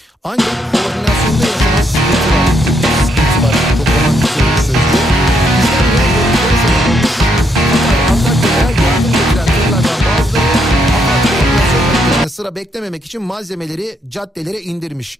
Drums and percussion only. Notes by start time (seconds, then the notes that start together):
0.38 snare
0.73 snare
1.07 kick, open hi-hat
1.42 snare, open hi-hat
1.60 kick
1.77 kick, open hi-hat
2.12 snare, open hi-hat
2.30 kick
2.46 kick, open hi-hat
2.82 snare, open hi-hat
3.00 kick
3.17 kick, open hi-hat
3.53 snare, open hi-hat
3.70 kick
3.87 kick, open hi-hat
4.22 snare, open hi-hat
4.40 kick
4.57 kick, open hi-hat
4.92 snare, open hi-hat
5.10 kick
5.28 kick, open hi-hat
5.62 snare, open hi-hat
5.80 kick
5.97 kick, open hi-hat
6.33 snare, open hi-hat
6.50 kick
6.68 kick, crash
7.02 snare, open hi-hat
7.20 kick
7.38 kick, open hi-hat
7.73 snare, open hi-hat
7.90 kick
8.08 kick, open hi-hat
8.43 snare, open hi-hat
8.60 kick
8.78 kick, open hi-hat
9.13 snare, open hi-hat
9.30 kick
9.48 kick, open hi-hat
9.83 snare, open hi-hat
10.00 kick
10.18 kick, open hi-hat
10.53 snare, open hi-hat
10.71 kick
10.88 kick, open hi-hat
11.23 snare, open hi-hat
11.40 kick
11.58 kick, open hi-hat
11.93 snare
12.11 snare